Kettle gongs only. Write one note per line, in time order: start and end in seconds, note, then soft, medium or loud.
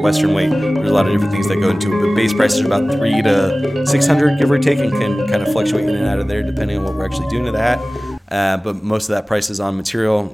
0.00 0.47 D#3 medium
0.00 1.41 D#4 medium
0.51 0.59 C#4 soft
0.97 2.35 G#2 medium
1.44 1.52 C#4 soft
1.93 3.34 G#4 medium
2.40 2.48 C#4 soft
2.89 4.36 C#3 medium
3.38 3.46 C#4 soft
3.89 4.40 C#4 medium
4.41 4.49 C#4 soft
4.92 6.53 C3 medium
5.47 5.55 C#4 soft
6.00 7.63 C4 medium
6.05 8.18 C2 medium
6.56 6.64 C#4 soft
7.67 7.75 C#4 soft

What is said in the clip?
western weight, there's a lot of different things that go into it. But base prices are about three to six hundred, give or take, and can kind of fluctuate in and out of there depending on what we're actually doing to the hat. Uh, but most of that price is on material.